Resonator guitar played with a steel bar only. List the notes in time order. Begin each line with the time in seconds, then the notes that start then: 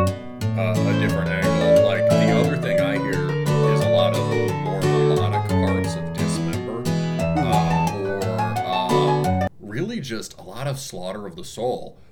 0.93 C5
1.09 C#5
1.26 B4
1.42 C#5
1.61 D5
1.77 C#5
1.95 D5
2.11 E5
2.28 F5
2.45 E5
2.63 D5
2.78 C#5
2.96 B4
3.12 A4
3.29 A#4
3.46 B4
3.63 C#5
3.80 D5
3.98 C#5
4.14 B4
4.31 A#4
4.48 A4
4.65 G#4
4.83 F#4
5.00 E4
5.17 F#4
5.33 G#4
5.50 A4
5.67 A#4
5.84 G#4
7.19 E5
7.36 F#5
7.52 G#5
7.70 A5
7.87 G#5
8.05 B4
8.21 E5
8.38 G#5
8.56 F#5
8.73 A5
8.89 B5
9.07 G#5
9.24 F#5
9.41 D5